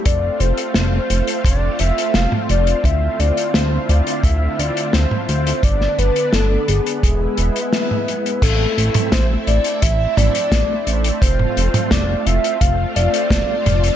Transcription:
0.00 5.60 A3 medium
0.05 0.30 F1 loud
0.05 5.60 C4 medium
0.05 5.60 F4 medium
0.05 0.42 D5 loud
0.05 kick loud
0.05 closed hi-hat medium
0.40 0.53 F1 medium
0.40 1.47 C5 loud
0.40 closed hi-hat medium
0.57 closed hi-hat medium
0.74 1.00 F1 medium
0.74 snare loud
0.74 closed hi-hat loud
1.10 1.22 F1 medium
1.10 closed hi-hat medium
1.27 closed hi-hat medium
1.45 1.69 F1 loud
1.45 1.82 D5 loud
1.45 kick loud
1.45 closed hi-hat loud
1.79 1.92 F1 medium
1.79 2.14 E5 loud
1.79 closed hi-hat medium
1.98 closed hi-hat medium
2.14 2.27 F1 medium
2.14 2.29 F5 loud
2.14 snare loud
2.14 closed hi-hat medium
2.32 mid tom medium
2.49 2.74 F1 medium
2.49 2.86 D5 loud
2.49 closed hi-hat medium
2.67 closed hi-hat medium
2.84 3.09 D2 medium
2.84 5.61 D3 medium
2.84 5.61 E4 medium
2.84 3.21 E5 loud
2.84 kick loud
2.84 closed hi-hat medium
3.19 3.32 D2 medium
3.19 3.56 D5 loud
3.19 closed hi-hat medium
3.37 closed hi-hat medium
3.54 3.79 D2 medium
3.54 3.89 C5 loud
3.54 snare loud
3.54 closed hi-hat medium
3.89 4.01 D2 medium
3.89 4.26 D5 loud
3.89 closed hi-hat medium
4.07 closed hi-hat medium
4.24 4.48 D2 loud
4.24 4.61 E5 loud
4.24 kick loud
4.24 closed hi-hat medium
4.59 4.71 D2 medium
4.59 4.96 D5 loud
4.59 closed hi-hat medium
4.77 closed hi-hat medium
4.93 5.06 D2 medium
4.93 5.28 C5 loud
4.93 snare loud
4.93 closed hi-hat medium
5.11 mid tom medium
5.29 5.53 D2 medium
5.29 5.65 C5 loud
5.29 closed hi-hat medium
5.47 closed hi-hat medium
5.63 5.88 G1 loud
5.63 7.02 D3 medium
5.63 8.40 B3 medium
5.63 7.02 D4 medium
5.63 6.00 D5 loud
5.63 kick loud
5.63 closed hi-hat medium
5.81 snare soft
5.98 6.11 G1 medium
5.98 6.35 B4 loud
5.98 closed hi-hat medium
6.16 closed hi-hat medium
6.33 6.58 G1 medium
6.33 6.70 A4 medium
6.33 snare loud
6.33 closed hi-hat loud
6.68 6.81 G1 medium
6.68 7.37 G#4 medium
6.68 closed hi-hat medium
6.86 closed hi-hat medium
7.03 7.28 E1 medium
7.03 8.41 G#3 medium
7.03 8.41 E4 medium
7.03 kick loud
7.03 closed hi-hat medium
7.37 7.50 E1 medium
7.37 8.44 B4 loud
7.37 closed hi-hat medium
7.56 closed hi-hat medium
7.73 snare loud
7.73 closed hi-hat medium
7.91 mid tom medium
8.08 closed hi-hat medium
8.26 closed hi-hat medium
8.42 8.67 A1 loud
8.42 13.95 A3 medium
8.42 13.95 C4 medium
8.42 11.19 E4 medium
8.42 9.12 A4 loud
8.42 kick loud
8.42 closed hi-hat loud
8.42 crash loud
8.78 8.90 A1 medium
8.78 closed hi-hat medium
8.94 closed hi-hat medium
8.94 mid tom medium
9.12 9.37 A1 medium
9.12 9.26 C5 medium
9.12 kick loud
9.12 snare loud
9.12 closed hi-hat loud
9.47 9.60 A1 medium
9.47 9.84 D5 loud
9.47 closed hi-hat medium
9.64 closed hi-hat medium
9.82 10.07 A1 loud
9.82 10.18 E5 loud
9.82 kick loud
9.82 closed hi-hat loud
10.17 10.29 A1 medium
10.17 11.21 D5 loud
10.17 closed hi-hat medium
10.17 mid tom medium
10.35 closed hi-hat medium
10.52 10.64 A1 medium
10.52 kick loud
10.52 snare loud
10.52 closed hi-hat loud
10.87 11.11 A1 medium
10.87 closed hi-hat medium
11.04 closed hi-hat medium
11.22 11.46 F1 loud
11.22 13.95 F4 medium
11.22 11.93 C5 loud
11.22 kick loud
11.22 closed hi-hat loud
11.39 mid tom medium
11.57 11.69 F1 medium
11.57 closed hi-hat medium
11.74 closed hi-hat medium
11.74 mid tom medium
11.91 12.16 F1 medium
11.91 12.28 D5 loud
11.91 kick loud
11.91 snare loud
11.91 closed hi-hat loud
12.26 12.39 F1 medium
12.26 12.63 E5 loud
12.26 closed hi-hat medium
12.44 closed hi-hat medium
12.61 12.86 F1 loud
12.61 12.97 F5 loud
12.61 kick loud
12.61 closed hi-hat loud
12.96 13.08 F1 medium
12.96 13.95 D5 loud
12.96 closed hi-hat medium
13.14 closed hi-hat medium
13.30 13.43 F1 medium
13.30 kick loud
13.30 snare loud
13.30 closed hi-hat loud
13.66 13.90 F1 medium
13.66 closed hi-hat medium
13.66 mid tom medium
13.84 closed hi-hat medium

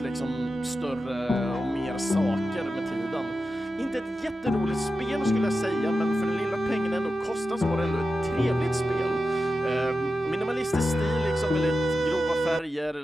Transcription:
0.00 1.26 D#2 soft
0.00 1.30 D#3 soft
0.00 1.31 B3 soft
1.29 4.42 C2 soft
1.29 4.48 E4 soft
2.10 4.47 G2 soft
4.46 7.56 D2 soft
4.46 7.60 G4 medium
5.25 7.60 A2 soft
7.61 10.70 E2 medium
7.61 10.75 G4 medium
8.38 10.74 B2 soft
10.73 12.59 D#2 medium
10.73 12.59 B4 medium
11.50 12.59 D#3 soft

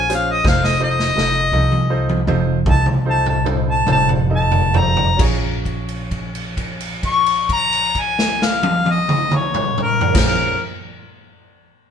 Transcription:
0.00 0.40 A#1 medium
0.00 0.10 G#5 medium
0.09 0.35 C#4 medium
0.09 0.36 F4 medium
0.09 0.36 G#4 soft
0.09 0.36 C5 medium
0.09 snare soft
0.09 closed hi-hat medium
0.15 0.33 F5 medium
0.32 0.46 D#5 medium
0.44 1.12 F1 medium
0.44 0.71 D#4 medium
0.44 0.71 F4 medium
0.44 0.71 A4 medium
0.44 0.71 C5 medium
0.44 kick loud
0.44 snare medium
0.48 0.67 F5 medium
0.64 0.80 D#5 loud
0.64 snare medium
0.80 1.07 D#4 medium
0.80 1.07 F4 soft
0.80 1.07 A4 soft
0.80 1.07 C5 medium
0.84 2.26 D#5 loud
0.99 snare medium
1.16 1.50 F1 medium
1.16 1.44 D#4 medium
1.16 1.44 F4 medium
1.16 1.44 A4 medium
1.16 1.44 D#5 medium
1.16 snare medium
1.52 2.23 C2 medium
1.52 1.81 D#4 medium
1.52 1.81 F4 soft
1.52 1.81 A4 medium
1.52 1.81 D#5 medium
1.52 high tom medium
1.72 high tom medium
1.90 2.18 D#4 medium
1.90 2.18 F4 medium
1.90 2.18 A4 medium
1.90 2.18 C5 medium
2.09 high tom medium
2.27 2.63 F1 loud
2.27 2.56 D#4 medium
2.27 2.56 F4 medium
2.27 2.56 A4 medium
2.27 2.57 C5 medium
2.27 high tom medium
2.66 3.84 C2 medium
2.66 2.96 D#4 medium
2.66 2.96 F4 soft
2.66 2.96 A4 soft
2.66 2.96 D#5 medium
2.66 kick loud
2.66 mid tom medium
2.70 2.87 A5 loud
2.86 mid tom medium
3.05 3.36 D#4 medium
3.05 3.36 F4 medium
3.05 3.36 A4 medium
3.05 3.36 C5 medium
3.10 3.27 A5 loud
3.26 3.47 A5 medium
3.26 mid tom medium
3.44 3.76 D#4 soft
3.44 3.77 F4 soft
3.44 3.77 A4 soft
3.44 3.77 C5 medium
3.44 mid tom medium
3.71 3.88 A5 medium
3.86 5.15 F1 loud
3.86 4.19 D#4 medium
3.86 4.19 F4 soft
3.86 4.19 A4 medium
3.86 4.19 C5 medium
3.86 mid tom medium
3.92 4.10 A5 loud
4.09 floor tom medium
4.30 4.63 D#4 medium
4.30 4.63 F4 medium
4.30 4.63 A4 soft
4.30 4.63 D#5 medium
4.36 4.81 A5 medium
4.51 floor tom medium
4.73 5.07 D#4 medium
4.73 5.08 F4 soft
4.73 5.08 A4 soft
4.73 5.08 C5 medium
4.73 floor tom medium
4.79 5.21 A#5 loud
4.97 floor tom medium
5.16 10.00 A#1 medium
5.16 9.99 C#4 medium
5.16 10.00 F4 medium
5.16 10.00 G#4 medium
5.16 kick loud
5.16 crash medium
5.21 10.01 C#5 medium
5.65 kick soft
5.65 crash soft
5.88 crash soft
6.11 kick medium
6.11 crash soft
6.35 crash soft
6.57 kick medium
6.57 crash soft
6.80 crash soft
7.03 7.49 C#6 medium
7.03 kick medium
7.03 crash soft
7.26 crash medium
7.49 8.01 A#5 medium
7.49 kick medium
7.49 crash soft
7.73 crash soft
7.95 kick medium
7.95 crash soft
7.99 8.46 G#5 medium
8.19 snare medium
8.42 8.93 F5 medium
8.42 snare medium
8.63 high tom loud
8.86 high tom medium
8.91 9.37 D#5 medium
9.09 mid tom medium
9.31 9.79 C#5 medium
9.31 mid tom medium
9.54 mid tom loud
9.78 mid tom medium
9.82 10.25 A#4 medium
10.01 floor tom medium
10.13 10.54 A#1 medium
10.13 10.52 C#4 medium
10.13 10.53 F4 medium
10.13 10.54 G#4 medium
10.13 kick loud
10.13 snare medium
10.13 crash loud
10.17 10.55 C5 medium
10.27 10.66 A#4 medium

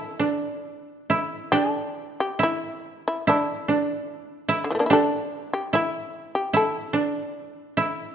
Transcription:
0.00 0.19 D4 medium
0.00 1.09 E4 medium
0.00 1.05 A4 medium
0.19 1.52 D4 soft
1.10 2.39 E4 medium
1.52 3.68 D4 medium
1.52 1.70 G4 medium
1.70 2.13 A4 medium
2.20 2.39 G4 medium
2.39 3.27 E4 medium
2.43 3.01 E4 medium
3.08 3.25 E4 medium
3.27 4.46 D4 medium
3.27 4.48 E4 medium
3.68 4.90 D4 soft
4.49 5.73 E4 medium
4.64 4.70 D3 soft
4.70 4.81 E3 soft
4.70 4.74 G3 soft
4.75 4.79 A3 soft
4.79 4.90 A#3 soft
4.79 4.86 D4 soft
4.86 6.93 D4 medium
4.86 4.93 E4 medium
4.91 5.01 G4 medium
4.91 5.49 A4 medium
5.53 5.71 G4 medium
5.73 6.53 E4 medium
5.73 6.31 E4 medium
6.35 6.53 G4 medium
6.53 7.77 E4 medium
6.53 7.73 A4 medium
6.93 8.15 D4 medium
7.77 8.15 E4 medium

